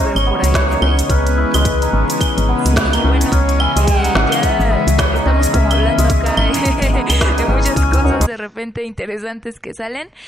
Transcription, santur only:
Already playing: G#3 C#4 D#4
0.27 B3
0.54 B4
0.71 D#4
0.82 C#4
1.10 C#4
1.38 E4
1.54 G#3
1.82 D#4
1.93 C#4
2.49 B3
2.77 B4
2.93 D#4
3.04 C#4
3.32 C#4
3.60 E4
3.76 G#3
4.04 D#4
4.15 C#4
4.71 B3
4.98 B4
5.15 D#4
5.26 C#4
5.54 C#4
5.82 E4
5.99 G#3
6.26 D#4
6.37 C#4
6.93 B3
7.21 B4
7.38 D#4
7.49 C#4
7.77 C#4
8.04 D#4
8.21 G#3

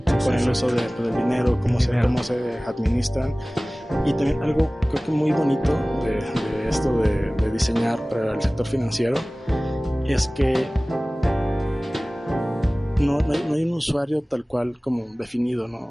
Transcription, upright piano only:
0.06 F3 A#3 D4
0.11 G4
1.10 F3 A3 D4
1.15 A#3 G4
3.89 F3 A#3 D4
3.94 G4
5.29 F3 A#3 D4
5.34 G4
5.63 E3 A#3 C4
5.68 G4
6.69 D#3 A#3 C4
6.74 E3 G4
7.76 D4 A#4
7.98 D5
8.12 E4 C5
8.33 D4 A#4
9.47 E3 A3 C4
9.52 G4
10.21 A5
10.43 G5
10.55 D5
10.88 E3 A3 C4 E5
10.93 G4
11.23 F3 A#3 D4
11.28 G4
12.26 F3 A3 D4
12.31 A#3 G4

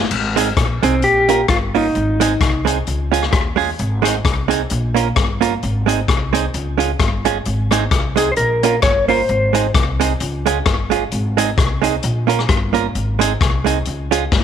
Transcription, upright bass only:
0.11 G#1
0.57 A#1
0.83 C2
1.03 A#1
1.49 G1
1.95 G#1
2.41 C2
2.87 C#2
3.33 D#2
3.79 G#1
4.25 C2
4.71 A#1
5.17 G1
5.63 G#1
6.09 C2
6.54 C#2
7.00 G1
7.46 G#1
7.92 C2
8.38 A#1
8.83 G1
9.29 G#1
9.75 C2
10.21 C#2
10.66 G1
11.12 G#1
11.58 C2
12.04 A#1
12.50 G1
12.95 G#1
13.41 C2
13.87 C#2
14.32 G1

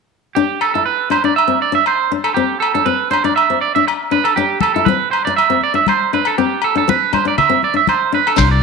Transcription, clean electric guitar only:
0.35 G4
0.61 A4
0.74 A4
0.86 B4
1.11 C5
1.25 D5
1.36 E5
1.62 D5
1.75 E5
1.87 C5
2.24 A4
2.34 G4
2.60 A4
2.74 A4
2.86 B4
3.11 C5
3.25 D5
3.36 E5
3.61 D5
3.75 E5
3.88 muted clean electric guitar stroke
4.12 B4
4.24 A4
4.36 G4
4.61 A4
4.74 A4
4.85 B4
5.11 C5
5.25 D5
5.36 E5
5.64 D5
5.75 E5
5.89 C5
6.14 B4
6.27 A4
6.38 G4
6.64 A4
6.77 A4
6.89 B4
7.14 C5
7.28 D5
7.38 E5
7.64 D5
7.77 E5
7.89 C5
8.14 B4
8.27 A4
8.38 C5
8.51 D5

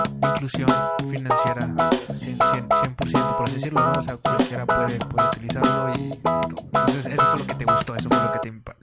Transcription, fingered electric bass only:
0.05 C#2
0.55 E2
0.68 C#2
0.99 C#3
1.60 E2
2.08 C#2
2.21 B1
2.40 C2
2.53 C#2
3.02 E2
3.16 C#2
3.47 C#3
3.77 E2
4.25 C#2
4.56 B1
4.70 B1
4.87 C2
5.01 C#2
5.50 E2
5.62 C#2
5.95 C#3
6.24 E2
6.73 C#2
7.04 B1
7.17 B1
7.35 C2
7.49 C#2
7.99 E2
8.12 C#2

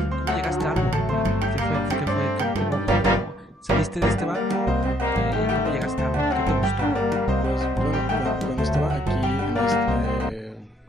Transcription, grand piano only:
0.11 C4 C5 C6
0.27 F#3 F#4 F#5
0.60 A3 A4 A5
0.76 F#3 F#4 F#5
0.92 A3 A4 A5
1.09 C4 C5 C6
1.41 G4 G5 G6
1.74 D4 D5 D6
1.91 G3 G4 G5
2.07 D4 D5 D6
2.40 G4 G5 G6
2.72 D4 D5 D6
2.88 G4 A#4 D5
3.04 G4 A#4 D5
3.70 G4 A#4 D5
4.02 G4 A#4 D5
4.34 A#3 A#4 D5
4.67 C4 C5 D#5
5.00 C4 C5 D#5
5.32 G3 G4 G5
5.49 G3 G4 G5
5.65 C4 C5 D#5
5.98 A3 A4 C5
6.30 F#3 F#4 F#5
6.47 A3 A4 C5
6.63 G3 G4 G5
6.95 A#3 A#4 D5
7.28 C4 C5 D#5
7.61 C4 C5 D#5
7.93 G3 G4 G5
8.09 G3 G4 G5
8.25 C4 C5 D#5
8.57 A3 A4 C5
8.90 F#3 F#4 F#5
9.07 A3 A4 C5
9.23 G3 G4 G5
9.55 A#3 A#4 D5
9.88 C4 C5 D#5
10.20 C4 C5 D#5

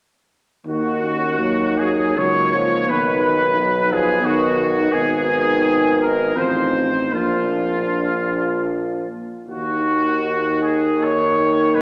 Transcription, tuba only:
0.65 D#2
2.17 C#2
2.88 B1
4.92 G#1
6.36 A1
7.11 A#1
9.47 D#2
11.74 B1

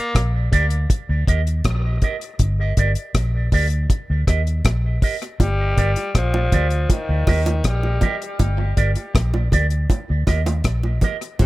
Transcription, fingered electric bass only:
0.15 A#1
0.53 D2
1.09 D2
1.28 D#2
1.65 A#1
2.40 G1
2.78 G1
3.15 A#1
3.53 D2
4.10 D2
4.28 D#2
4.65 A#1
5.40 G1
5.78 G1
6.15 A#1
6.53 D2
7.09 D2
7.28 D#2
7.65 A#1
8.40 G1
8.78 G1
9.15 A#1
9.53 D2
10.10 D2
10.28 D#2
10.65 A#1
11.40 G1

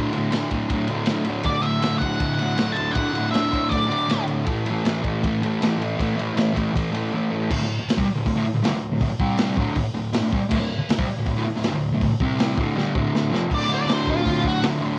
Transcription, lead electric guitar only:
1.46 D5
1.62 E5
1.98 F#5
2.34 F#5
2.72 A5
2.92 F#5
3.31 E5
3.69 D5
13.54 D5
13.74 D5
13.93 C5
14.10 F4
14.48 F#4

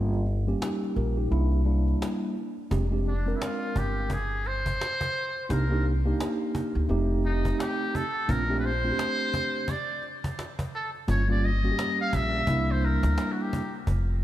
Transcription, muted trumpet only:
3.08 D4
3.36 E4
3.43 F4
3.78 G4
4.13 G#4
4.47 C5
5.46 C5
5.52 A#4
7.26 D#4
7.60 G4
7.96 A4
8.31 A#4
8.59 B4
8.65 C5
9.70 D5
10.75 A4
11.10 C#5
11.31 D5
11.45 D#5
12.01 F5
12.15 E5
12.71 C5
12.85 A#4
13.32 F#4
13.41 G4

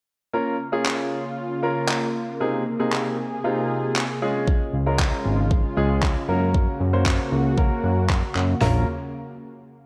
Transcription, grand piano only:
0.33 A#3 C#4 F4 A#4
0.72 A#3 C#4 F4 G#4
1.63 A#3 C#4 F4 A#4
2.40 C3 A#3 C4 D#4 G#4
2.79 C3 A#3 C4 D#4 G#4
3.44 C3 A#3 C4 D#4 F4
4.22 G#3 C#4 F4 G#4
4.86 G#3 C#4 F4 A#4
5.77 G#3 C#4 F4 G#4
6.28 A#3 C#4 F#4 A#4
6.93 A#3 C#4 F#4 C5
7.58 A#3 C#4 F#4 A#4
8.61 A#3 C#4 F4 A#4

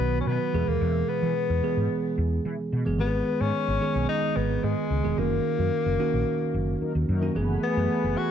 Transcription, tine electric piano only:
Already playing: D#3 F#3 B3 F#4
0.53 B2 E3 G#3 G#4
1.63 E3 G#3 B3 G#4
2.85 E3 G#3 B3 G#4
2.99 D#3 G#3 B3 G4
3.07 G#4
3.81 D#3 G#3 B3 G#4
5.04 D#3 G#3 B3 G#4
5.17 D#3 A#3 C#4 F#4
5.99 D#3 A#3 C#4 F#4
7.22 D#3 A#3 C#4 F#4
7.35 E3 A3 B3 G#4
7.76 E3 A3 B3 G#4

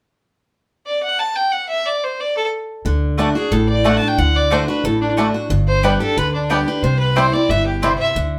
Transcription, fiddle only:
0.86 D5
1.03 F#5
1.18 A5
1.35 G5
1.51 F#5
1.69 E5
1.86 D5
2.03 C5
2.20 D5
2.37 A4
3.35 G#4
3.52 A4
3.69 D5
3.86 F#5
3.96 A5
4.08 G5
4.18 F#5
4.36 D5
4.52 C5
4.68 B4
4.84 A4
5.01 D4
5.67 C5
5.84 B4
6.01 A4
6.17 B4
6.34 D4
6.50 G4
6.67 B4
6.83 C5
6.99 B4
7.16 C5
7.33 D5
7.49 E5
7.66 G4
7.83 C5
7.98 E5

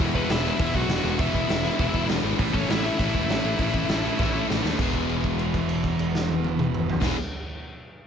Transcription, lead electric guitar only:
0.16 B3 B4
0.30 E4 E5
0.60 E4 E5
0.76 F#4 F#5
1.20 E4 E5
2.54 C#4 C#5
2.70 E4 E5
2.84 E4 E5

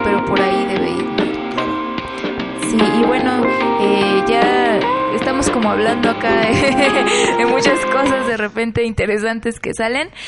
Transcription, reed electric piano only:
Already playing: A#3 C4 D#4 G4
0.15 A#3 C4
0.21 D#4 G4
3.01 A#3 C4 D#4 G5
3.39 A#3 C4
3.45 D#4 G4
6.25 G#3 C4 F4
6.29 G4
6.63 G#3 C4
6.69 F4 G5

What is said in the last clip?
pero por ahí debe ir, ¿no? Claro. Sí, y bueno, eh, ya estamos como hablando acá de muchas cosas de repente interesantes que salen,